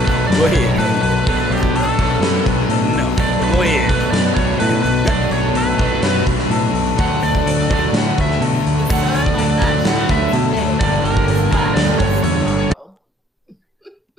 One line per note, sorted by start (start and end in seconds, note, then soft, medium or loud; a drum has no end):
0.00 0.33 A4 medium
0.05 0.25 B1 medium
0.05 1.28 F#3 medium
0.05 1.28 A3 medium
0.05 1.27 B3 medium
0.05 1.29 D4 medium
0.05 1.30 A4 medium
0.05 0.27 B4 medium
0.05 kick medium
0.05 open hi-hat soft
0.10 1.27 B2 medium
0.28 0.48 F#2 medium
0.28 0.78 B4 medium
0.28 0.54 D5 medium
0.32 snare medium
0.32 open hi-hat medium
0.54 0.73 B1 medium
0.54 0.78 C#5 medium
0.54 kick medium
0.54 open hi-hat soft
0.78 0.96 A2 medium
0.78 1.27 A4 medium
0.78 1.01 B4 medium
0.78 open hi-hat medium
1.02 1.21 B1 medium
1.02 1.27 B4 medium
1.02 open hi-hat soft
1.26 1.44 B1 medium
1.26 2.02 B2 medium
1.26 2.01 F#3 medium
1.26 2.00 A3 medium
1.26 1.97 B3 medium
1.26 1.99 D4 medium
1.26 1.76 A4 medium
1.26 1.53 B4 medium
1.26 kick loud
1.26 open hi-hat medium
1.30 1.98 A4 medium
1.50 1.68 B1 medium
1.50 1.76 G4 medium
1.50 open hi-hat soft
1.63 kick medium
1.73 1.92 B1 medium
1.73 2.23 A4 medium
1.73 2.43 A4 medium
1.73 open hi-hat medium
1.97 2.16 B1 medium
1.97 3.18 F#3 medium
1.97 3.19 A3 medium
1.97 3.20 B3 medium
1.97 3.20 D4 medium
1.97 3.20 A4 medium
1.97 kick medium
1.97 open hi-hat soft
2.02 3.16 B2 medium
2.20 2.39 F#2 medium
2.20 2.70 B4 medium
2.20 snare loud
2.20 open hi-hat medium
2.46 2.64 B1 medium
2.46 kick medium
2.46 open hi-hat soft
2.69 2.87 A2 medium
2.69 3.18 A4 medium
2.69 open hi-hat medium
2.93 3.12 B1 medium
2.93 open hi-hat soft
3.17 3.36 B1 medium
3.17 3.92 B2 medium
3.17 3.91 F#3 medium
3.17 3.90 A3 medium
3.17 3.88 B3 medium
3.17 3.90 D4 medium
3.17 3.65 A4 medium
3.17 3.88 A4 medium
3.17 3.43 D5 loud
3.17 kick loud
3.17 open hi-hat medium
3.40 3.59 B1 medium
3.40 3.88 B4 medium
3.40 open hi-hat soft
3.54 kick medium
3.65 3.83 B1 medium
3.65 4.15 A4 medium
3.65 open hi-hat medium
3.89 4.07 B1 medium
3.89 5.06 B2 medium
3.89 5.08 F#3 medium
3.89 5.08 A3 medium
3.89 5.07 B3 medium
3.89 5.09 D4 medium
3.89 5.10 A4 medium
3.89 4.11 B4 medium
3.89 kick medium
3.89 open hi-hat soft
4.11 4.30 F#2 medium
4.11 4.59 B4 medium
4.11 4.34 D5 medium
4.11 snare loud
4.11 open hi-hat medium
4.35 4.54 B1 medium
4.35 4.58 C#5 medium
4.35 kick medium
4.35 open hi-hat soft
4.59 4.79 A2 medium
4.59 5.08 A4 medium
4.59 4.81 B4 medium
4.59 open hi-hat medium
4.83 5.02 B1 medium
4.83 5.08 B4 medium
4.83 open hi-hat soft
5.07 5.26 B1 medium
5.07 5.78 B2 medium
5.07 5.80 F#3 medium
5.07 5.79 A3 medium
5.07 5.77 B3 medium
5.07 5.79 D4 medium
5.07 5.56 A4 medium
5.07 5.78 A4 medium
5.07 5.32 D5 medium
5.07 kick loud
5.07 open hi-hat medium
5.31 5.49 B1 medium
5.31 5.57 C#5 medium
5.31 open hi-hat soft
5.54 5.73 B1 medium
5.54 6.03 A4 medium
5.54 6.24 B4 medium
5.54 open hi-hat medium
5.78 5.97 B1 medium
5.78 6.97 B2 medium
5.78 6.98 F#3 medium
5.78 6.99 A3 medium
5.78 6.97 B3 medium
5.78 9.29 D4 medium
5.78 7.01 A4 medium
5.78 kick medium
5.78 open hi-hat soft
6.02 6.21 F#2 medium
6.02 6.51 B4 medium
6.02 snare medium
6.02 open hi-hat medium
6.26 6.45 B1 medium
6.26 kick medium
6.26 open hi-hat soft
6.39 snare soft
6.50 6.68 A2 medium
6.50 6.99 A4 medium
6.50 open hi-hat medium
6.73 6.92 B1 medium
6.73 open hi-hat soft
6.97 7.17 D2 medium
6.97 7.74 D3 medium
6.97 7.73 F#3 medium
6.97 7.72 A3 medium
6.97 7.70 D4 medium
6.97 7.47 A4 medium
6.97 7.24 F#5 loud
6.97 kick loud
6.97 open hi-hat medium
7.01 7.70 A4 medium
7.23 7.41 D2 medium
7.23 7.72 D5 medium
7.23 open hi-hat soft
7.35 kick medium
7.46 7.64 D2 medium
7.46 7.97 A4 medium
7.46 open hi-hat medium
7.70 7.88 D2 medium
7.70 8.90 F#3 medium
7.70 8.92 A3 medium
7.70 8.91 D4 medium
7.70 8.93 A4 medium
7.70 kick medium
7.70 open hi-hat soft
7.74 8.88 D3 medium
7.74 7.95 D5 medium
7.93 8.11 A2 medium
7.93 8.41 B4 medium
7.93 snare medium
7.93 open hi-hat medium
7.98 8.20 F#5 medium
8.18 8.36 D2 medium
8.18 8.42 E5 medium
8.18 kick medium
8.18 open hi-hat soft
8.31 snare soft
8.41 8.59 B2 medium
8.41 8.89 A4 medium
8.41 open hi-hat medium
8.66 8.84 D2 medium
8.66 open hi-hat soft
8.89 9.08 D2 medium
8.89 9.60 D3 medium
8.89 9.61 F#3 medium
8.89 9.62 A3 medium
8.89 9.59 D4 medium
8.89 9.37 A4 medium
8.89 9.15 F#5 loud
8.89 kick loud
8.89 open hi-hat medium
8.93 9.60 A4 medium
9.14 9.32 D2 medium
9.14 9.63 D5 medium
9.14 open hi-hat soft
9.26 kick medium
9.37 9.56 D2 medium
9.37 9.85 A4 medium
9.37 open hi-hat medium
9.60 9.80 D2 medium
9.60 10.80 F#3 medium
9.60 10.83 A3 medium
9.60 12.74 D4 medium
9.60 10.84 A4 medium
9.60 kick medium
9.60 open hi-hat soft
9.64 10.81 D3 medium
9.64 9.88 D5 medium
9.85 10.04 A2 medium
9.85 10.32 B4 medium
9.85 10.11 F#5 medium
9.85 snare loud
9.85 open hi-hat medium
10.09 10.27 D2 medium
10.09 10.33 E5 medium
10.09 kick medium
10.09 open hi-hat soft
10.33 10.51 B2 medium
10.33 10.81 A4 medium
10.33 open hi-hat medium
10.56 10.74 D2 medium
10.56 open hi-hat soft
10.80 10.98 G1 medium
10.80 11.56 G2 medium
10.80 11.51 D3 medium
10.80 11.55 G3 medium
10.80 11.54 A#3 medium
10.80 11.28 A4 medium
10.80 11.05 D5 loud
10.80 kick loud
10.80 open hi-hat medium
10.84 11.53 D4 medium
10.84 11.53 A4 medium
11.04 11.22 G1 medium
11.04 11.51 A#4 medium
11.04 open hi-hat soft
11.17 kick medium
11.28 11.46 G1 medium
11.28 12.24 A4 medium
11.28 open hi-hat medium
11.52 11.70 G1 medium
11.52 12.71 D3 medium
11.52 12.72 G3 medium
11.52 12.71 A#3 medium
11.52 12.74 D4 medium
11.52 12.74 A4 medium
11.52 11.77 A#4 medium
11.52 kick medium
11.52 open hi-hat soft
11.56 12.70 G2 medium
11.74 11.94 D2 medium
11.74 11.97 D5 medium
11.74 snare loud
11.74 open hi-hat medium
11.99 12.18 G1 medium
11.99 12.23 C#5 medium
11.99 kick medium
11.99 open hi-hat soft
12.24 12.42 E2 medium
12.24 12.74 A4 medium
12.24 12.71 C#5 medium
12.24 open hi-hat medium
12.46 12.65 G1 medium
12.46 open hi-hat soft
12.70 12.74 G1 medium
12.70 12.74 G2 medium